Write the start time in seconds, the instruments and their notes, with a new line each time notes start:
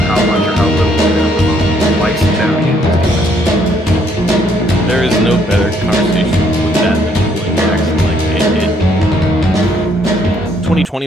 Already playing: fingered electric bass A#1, overdriven electric guitar D#3 A#3 D#4, harmonica F5
0.15 overdriven electric guitar D#3 A#3 D#4, snare, crash
0.35 fingered electric bass G2, overdriven electric guitar D#3 A#3 D#4, harmonica D#5, crash
0.56 fingered electric bass D#2, overdriven electric guitar D#3 A#3 D#4, harmonica A#4, kick, crash
0.77 fingered electric bass D#2, overdriven electric guitar D#3 A#3 D#4, kick, crash
0.98 overdriven electric guitar D#3 A#3 D#4, snare, crash
1.18 overdriven electric guitar D#3 A#3 D#4, crash
1.38 fingered electric bass D#2, overdriven electric guitar D#3 A#3 D#4, kick, crash
1.59 fingered electric bass D#2, overdriven electric guitar D#3 A#3 D#4, kick, crash
1.80 overdriven electric guitar D#3 A#3 D#4, snare, crash
2.00 fingered electric bass A#1, overdriven electric guitar D#3 A#3 D#4, crash
2.21 fingered electric bass D#3, overdriven electric guitar D#3 A#3 D#4, kick, snare
2.33 snare
2.42 fingered electric bass D#3, overdriven electric guitar D#3 A#3 D#4
2.52 high tom
2.62 overdriven electric guitar D#3 A#3 D#4, mid tom
2.83 fingered electric bass C2, overdriven electric guitar D#3 A#3 D#4, floor tom
2.94 floor tom
3.03 fingered electric bass A#1, overdriven electric guitar A#2 F3 A#3, kick, crash
3.24 ride
3.45 fingered electric bass G#1, overdriven electric guitar G#2 D#3, snare, ride
3.55 fingered electric bass A#1, overdriven electric guitar A#2 F3
3.66 ride
3.87 fingered electric bass D#2, overdriven electric guitar D#3 A#3, kick, ride
3.97 muted fingered electric bass stroke, muted overdriven electric guitar stroke
4.07 ride
4.17 fingered electric bass A#1, overdriven electric guitar A#2 F3
4.27 fingered electric bass A#1, overdriven electric guitar A#2 F3, snare, ride
4.38 fingered electric bass A#1, overdriven electric guitar A#2 F3
4.48 ride
4.59 fingered electric bass A#1, overdriven electric guitar A#2 F3
4.69 fingered electric bass A#1, overdriven electric guitar A#2 F3 A#3, kick, ride
4.89 ride
5.10 fingered electric bass G#1, overdriven electric guitar G#2 D#3, snare, ride
5.20 fingered electric bass A#1, overdriven electric guitar A#2 F3
5.31 ride
5.51 fingered electric bass D#2, overdriven electric guitar D#3 A#3, kick, ride
5.61 muted fingered electric bass stroke, muted overdriven electric guitar stroke
5.72 ride
5.81 fingered electric bass A#1, overdriven electric guitar A#2 F3
5.91 fingered electric bass A#1, overdriven electric guitar A#2 F3, snare, ride
6.02 fingered electric bass A#1, overdriven electric guitar A#2 F3
6.12 ride
6.23 fingered electric bass A#1, overdriven electric guitar A#2 F3
6.33 fingered electric bass D#2, overdriven electric guitar D#3 A#3 D#4, kick, ride
6.53 ride
6.74 fingered electric bass C#2, overdriven electric guitar C#3 G#3, snare, ride
6.85 fingered electric bass D#2, overdriven electric guitar D#3 A#3
6.95 ride
7.15 fingered electric bass G#2, overdriven electric guitar G#3 D#4, kick, ride
7.26 muted fingered electric bass stroke, muted overdriven electric guitar stroke
7.36 ride
7.47 fingered electric bass D#2, overdriven electric guitar D#3 A#3
7.56 fingered electric bass D#2, overdriven electric guitar D#3 A#3, snare, ride
7.67 fingered electric bass D#2, overdriven electric guitar D#3 A#3
7.77 ride
7.88 fingered electric bass D#2, overdriven electric guitar D#3 A#3
7.97 fingered electric bass D#2, overdriven electric guitar D#3 A#3 D#4, kick, ride
8.19 ride
8.39 fingered electric bass C#2, overdriven electric guitar C#3 G#3, snare, ride
8.49 fingered electric bass D#2, overdriven electric guitar D#3 A#3
8.60 ride
8.80 fingered electric bass F#2, overdriven electric guitar F#3 C#4 F#4, kick
9.00 fingered electric bass G#2, overdriven electric guitar G#3 D#4, kick
9.11 fingered electric bass D#2, overdriven electric guitar D#3 A#3 D#4, kick
9.22 kick
9.42 fingered electric bass F#2, overdriven electric guitar F#3 C#4 F#4, kick
9.54 snare
9.62 fingered electric bass A#1, overdriven electric guitar A#2 F3 A#3, kick, open hi-hat
9.84 overdriven electric guitar A#2 F3
10.04 overdriven electric guitar A#2 F3, snare, open hi-hat
10.24 fingered electric bass G1, overdriven electric guitar A#2 F3 A#3, kick
10.45 overdriven electric guitar A#2 F3, open hi-hat
10.66 fingered electric bass A#1, overdriven electric guitar A#2 F3, kick